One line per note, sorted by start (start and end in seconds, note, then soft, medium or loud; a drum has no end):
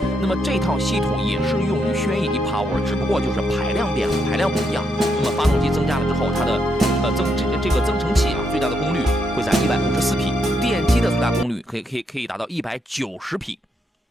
0.00 1.34 C2 medium
0.00 2.71 C3 medium
0.00 1.82 D#4 soft
0.00 10.84 D#4 soft
0.00 0.12 G4 medium
0.00 10.84 G#4 medium
0.00 5.40 C5 medium
0.00 0.12 D5 medium
0.00 2.69 C6 medium
0.48 1.37 C4 soft
0.94 2.27 G#4 medium
1.37 2.70 D#2 medium
1.37 3.17 C4 medium
1.82 4.52 G#3 soft
2.28 3.62 G#4 medium
2.72 4.06 C2 medium
2.72 5.44 C3 medium
2.72 5.42 D6 medium
3.18 4.07 C4 soft
3.62 4.99 G#4 medium
4.08 5.41 D#2 medium
4.08 5.91 C4 medium
4.08 snare soft
4.53 7.25 G#3 soft
4.53 snare medium
4.99 6.34 G#4 medium
4.99 snare medium
5.23 snare medium
5.44 6.77 F1 medium
5.44 6.35 F2 medium
5.44 8.14 F2 medium
5.44 6.35 C3 medium
5.44 6.33 D#3 medium
5.44 6.34 G#3 medium
5.44 6.35 C4 medium
5.44 6.36 F4 medium
5.44 11.43 F5 medium
5.44 8.13 C6 medium
5.44 kick loud
5.44 closed hi-hat medium
5.90 6.78 C4 soft
5.90 closed hi-hat soft
6.35 6.80 D#3 medium
6.35 6.80 G#3 medium
6.35 6.79 C4 medium
6.35 6.79 F4 medium
6.35 7.68 G#4 medium
6.35 closed hi-hat medium
6.79 8.16 C2 medium
6.79 7.72 F2 soft
6.79 7.72 C3 medium
6.79 7.71 D#3 medium
6.79 7.70 G#3 medium
6.79 8.60 C4 medium
6.79 7.70 C4 medium
6.79 7.70 F4 medium
6.79 snare loud
6.79 closed hi-hat medium
7.25 9.96 G#3 soft
7.25 closed hi-hat medium
7.70 8.15 D#3 soft
7.70 8.16 G#3 soft
7.70 8.15 C4 soft
7.70 8.16 F4 soft
7.70 9.04 G#4 medium
7.70 kick medium
7.70 closed hi-hat medium
8.15 9.48 F1 medium
8.15 10.88 F2 medium
8.15 9.07 F2 medium
8.15 9.07 C3 medium
8.15 9.05 D#3 medium
8.15 9.05 G#3 medium
8.15 9.06 C4 medium
8.15 9.08 F4 medium
8.15 11.43 D6 medium
8.15 kick loud
8.15 closed hi-hat medium
8.61 9.50 C4 medium
8.61 closed hi-hat soft
9.05 9.51 D#3 medium
9.05 9.50 G#3 medium
9.05 9.50 C4 medium
9.05 9.50 F4 medium
9.05 10.42 G#4 medium
9.05 kick medium
9.05 closed hi-hat medium
9.51 10.84 C2 medium
9.51 10.43 F2 medium
9.51 10.43 C3 medium
9.51 10.43 D#3 medium
9.51 10.42 G#3 medium
9.51 10.41 C4 medium
9.51 10.97 C4 medium
9.51 10.41 F4 medium
9.51 snare loud
9.51 closed hi-hat medium
9.97 10.97 G#3 medium
9.97 closed hi-hat medium
10.42 10.88 D#3 soft
10.42 10.88 G#3 soft
10.42 10.88 C4 medium
10.42 10.88 F4 soft
10.42 10.98 G#4 medium
10.42 closed hi-hat medium
10.87 11.43 A#1 medium
10.87 11.43 A#2 medium
10.87 11.43 F3 medium
10.87 11.43 A#3 medium
10.87 11.43 D4 medium
10.87 11.43 F4 medium
10.87 11.43 A#4 medium
10.87 11.43 D5 medium
10.87 kick loud
10.87 closed hi-hat medium
11.33 11.43 D4 medium
11.33 closed hi-hat soft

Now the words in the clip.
那么这套系统也是用于轩逸 ePower，只不过就是排量变了，排量不一样。那么发动机增加了之后，它的呃增这这个增程器啊，最大的功率会在一百五十四匹，电机的最大功率可以可以可以达到一百九十匹。